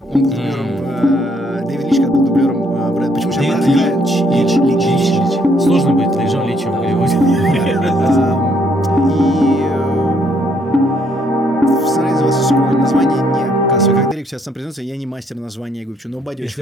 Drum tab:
CG |-o-------o------|-o-o-o----------|-o-------o------|-o-o-o----------|

CG |-o-------o------|-o-o-o----------|-o-------o------|-o-o-o----------|